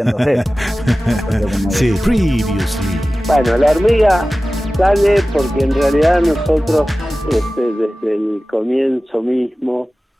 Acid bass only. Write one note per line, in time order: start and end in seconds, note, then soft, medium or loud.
0.46 0.53 A3 medium
0.57 0.63 A3 medium
0.67 0.80 A3 medium
0.78 0.82 A#3 medium
0.89 0.96 A#3 medium
0.99 1.10 A#3 loud
1.10 1.17 A3 medium
1.21 1.28 A3 medium
1.42 1.49 A#3 medium
1.53 1.57 A3 medium
1.74 1.81 A#3 medium
1.85 1.95 A#3 loud
1.96 2.03 A3 medium
2.17 2.24 A3 medium
2.28 2.35 A3 medium
2.39 2.51 A3 medium
2.49 2.54 A#3 medium
2.60 2.67 A#3 medium
2.71 2.81 A#3 loud
2.82 2.88 A3 medium
2.92 2.99 A3 medium
3.14 3.21 A#3 medium
3.24 3.29 A3 medium
3.46 3.53 A#3 medium
3.57 3.67 A#3 loud
3.67 3.74 A3 medium
3.89 3.96 A3 medium
3.99 4.06 A3 medium
4.10 4.22 A3 medium
4.21 4.25 A#3 medium
4.32 4.38 A#3 medium
4.42 4.52 A#3 loud
4.53 4.60 A3 medium
4.64 4.71 A3 medium
4.85 4.92 A#3 medium
4.96 5.00 A3 medium
5.17 5.24 A#3 medium
5.28 5.38 A#3 loud
5.39 5.46 A3 medium
5.60 5.67 A3 medium
5.71 5.78 A3 medium
5.82 5.94 A3 medium
5.92 5.96 A#3 medium
6.03 6.10 A#3 medium
6.14 6.24 A#3 loud
6.24 6.31 A3 medium
6.35 6.42 A3 medium
6.57 6.69 A#3 medium
6.67 6.77 A3 medium
6.89 6.93 A3 loud
6.99 7.12 E4 loud
7.10 7.14 C#4 medium
7.32 7.52 A3 loud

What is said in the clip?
que- Sí. Previously. Bueno, la hormiga sale porque en realidad nosotros este, desde el comienzo mismo